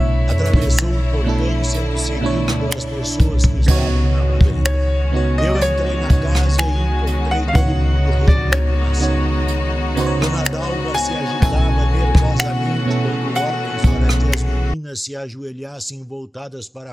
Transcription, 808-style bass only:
Already playing: B1
0.30 F#2
0.54 B1
2.48 D2
2.84 B1
3.20 B1
3.44 B1
3.68 C#2
4.41 C#2
6.10 C#2
7.55 C#2
8.28 C#2
11.42 B1
12.15 B2
13.84 B1

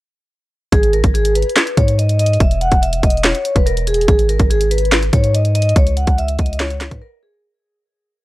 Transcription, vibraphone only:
0.72 G#4
0.93 A#4
1.14 G#4
1.35 B4
1.77 C#5
1.98 D#5
2.19 D#5
2.40 E5
2.61 F#5
2.82 E5
3.03 D#5
3.24 C#5
3.56 B4
3.66 A#4
3.87 G#4
4.08 G#4
4.29 A#4
4.50 G#4
4.71 B4
5.13 C#5
5.34 D#5
5.55 D#5
5.76 C#5
5.97 F#5
6.18 E5
6.39 D#5
6.60 C#5
6.91 B4
7.02 A#4
7.23 G#4

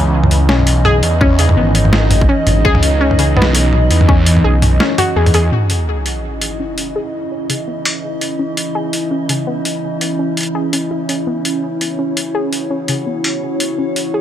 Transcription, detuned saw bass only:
Already playing: C#2
0.49 B1
1.03 E2
1.57 G#1
2.47 G#1
2.65 C#2
3.37 B1
3.90 E2
4.44 B1
5.16 E2

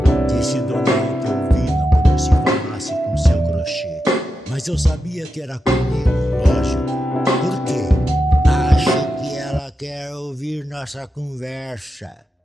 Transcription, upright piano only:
0.04 C3 B3 D4
0.09 E4
0.70 C3 B3 D4
0.75 E4
1.23 C3 B3 D4
1.28 E4
2.04 D3 C4 E4
2.09 F#4
5.66 B3 G4
5.91 A4
6.07 D4 B4
6.32 F#4 D5
6.44 C3 B3 D4
6.49 E4
7.11 C3 B3 D4
7.16 E4
7.64 C3 B3 D4
7.68 F#4
8.45 D3 C4 E4
8.49 F4
8.56 F#4

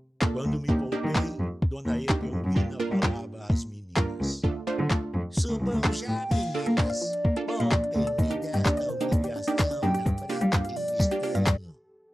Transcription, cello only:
0.22 A#2
0.45 D2
0.69 D#2
1.04 D#3
1.16 D#2
1.39 F2
1.86 D#2
2.21 D2
2.33 F2
2.44 F#2
2.56 G2
2.91 G3
3.03 G2
3.50 A#2
3.97 G2
4.20 C#2
4.44 D2
4.79 D3
4.91 D2
5.14 F2
5.49 D2
5.61 C2
5.73 D2
5.85 D2
6.08 A2
6.31 A#2
6.66 A#3
6.78 A#2
7.25 A#3
7.60 A#2
7.72 A#2
7.95 D2
8.19 D#2
8.54 G2
8.66 D#2
9.12 D#2
9.83 F#2
10.06 G2
10.41 G3
10.53 G2
11.00 G3
11.35 G2
11.47 G2

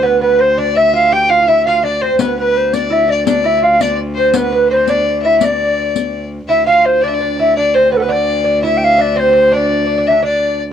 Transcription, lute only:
0.03 B3
0.21 B3
0.39 C4
0.58 D4
0.76 E4
0.93 F4
1.12 G4
1.29 F4
1.42 F4
1.48 E4
1.67 F4
1.83 D4
2.03 C4
2.20 B3
2.73 D4
2.90 E4
3.08 D4
3.26 D4
3.44 E4
3.62 F4
3.81 D4
4.17 C4
4.34 B3
4.52 B3
4.71 C4
4.89 D4
5.25 E4
5.43 D4
6.49 E4
6.67 F4
7.03 D4
7.20 D4
7.39 E4
7.57 D4
7.74 C4
7.92 B3
8.00 B3
8.08 D4
8.44 D4
8.63 E4
8.98 D4
9.16 C4
9.33 C4
9.52 D4
9.86 D4
9.98 D4
10.10 D4
10.23 D4

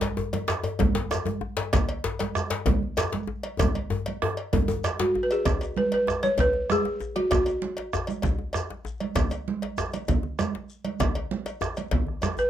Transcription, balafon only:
5.00 F#4
5.23 B4
5.32 G#4
5.78 B4
5.94 B4
6.23 C#5
6.40 B4
6.72 G#4
7.16 F#4
7.31 F#4
12.39 B4

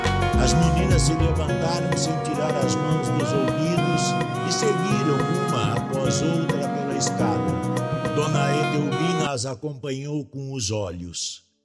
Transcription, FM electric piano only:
0.05 C#3 F#3 A#3 F4
0.34 C#3 G#3 B3 F4
0.78 C#3 G#3 B3 F4
1.48 C#3 F#3 A#3 F4
1.92 C#3 F#3 A#3 F4
2.33 C#3 F#3 A#3 F4
2.62 B2 F#3 D#4 A#4
3.06 B2 F#3 A#3 D#4
3.35 B2 F#3 A#3 D#4
3.76 C#3 F#3 A#3 F4
4.21 C#3 F#3 A#3 F4
4.62 C#3 F#3 A#3 F4
4.90 C#3 G#3 B3 F4
5.35 C#3 G#3 B3 F4
5.63 C#3 G#3 B3 F4
6.05 C#3 F#3 A#3 F4
6.49 C#3 F#3 A#3 F4
6.90 C#3 F#3 A#3 F4
7.19 B2 F#3 D#4 A#4
7.63 B2 F#3 A#3 D#4
8.33 C#3 F#3 A#3 F4
8.78 C#3 F#3 A#3 F4
9.19 C#3 F#3 A#3 F4

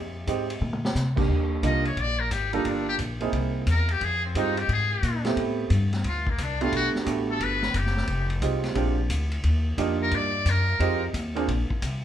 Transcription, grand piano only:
0.27 G#3 C4 D#4 G4
1.16 D#2 G3 A#3 D4 G4
1.63 G3 A#3 D4 D#4 F4
2.53 G3 A#3 D4 F4 A4
3.21 A#3 C4 D#4 E4 G#4
4.36 G#3 C4 D#4 F4 G4
5.25 A3 B3 C4 E4 G4
6.61 A3 B3 D4 F#4 G4
7.05 A3 B3 D4 F#4 G4
8.42 G#3 C4 D#4 F4 G4
8.75 G#3 C4 D4 F4 G4
9.78 A#3 D4 D#4 F4 G4
10.80 G#3 C4 D#4 F4 G4
11.35 A#3 C4 D4 F4 G#4

